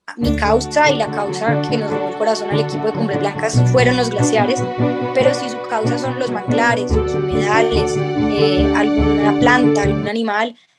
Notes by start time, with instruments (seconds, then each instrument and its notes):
0.22 double bass section D2, cello section D3, viola section D4, violin section F#4 A4, triangle
0.43 cello section D3, viola section A3
0.86 cello section D3, viola section D4
1.06 cello section D3, viola section A3
1.27 cello section D3, viola section F#3
1.47 cello section D3, viola section D4
1.69 cello section D3, viola section A3
1.89 cello section D3, viola section D4
2.51 cello section D3, viola section D4
2.72 cello section D3, viola section A3
2.93 cello section D3, viola section F#3
3.13 cello section D3, viola section D4
3.35 cello section D3, viola section A3
3.54 double bass section B1, cello section B2, viola section D4, violin section F#4 B4
3.76 cello section B2, viola section B3
4.18 cello section B2, viola section D4
4.38 cello section B2, viola section B3
4.59 cello section B2, viola section F#3
4.79 cello section B2, viola section D4
5.00 cello section B2, viola section B3
5.20 cello section B2, viola section D4
5.84 cello section B2, viola section D4
6.05 cello section B2, viola section B3
6.27 cello section B2, viola section F#3
6.48 cello section B2, french horn section B3, viola section D4
6.70 cello section B2, viola section B3
6.90 double bass section D2, cello section D3, french horn section F#4, viola section A4, violin section D5 F#5
7.13 cello section D3, viola section G4
7.32 double bass section D2, cello section D3, viola section A4
7.54 cello section D3, viola section F#4
7.73 double bass section D2, cello section D3
7.78 viola section A4
7.95 cello section D3, viola section G4
8.16 double bass section D2, cello section D3, french horn section D4, viola section A4
8.38 cello section D3, viola section A4
8.58 double bass section D2, cello section D3
8.62 viola section G4
8.98 double bass section D2, cello section D3, viola section A4
9.21 cello section D3, viola section G4
9.40 double bass section D2, cello section D3, viola section A4
9.62 cello section D3, viola section A4
9.82 double bass section D2, cello section D3, french horn section A3, viola section G4
10.03 cello section D3, viola section A4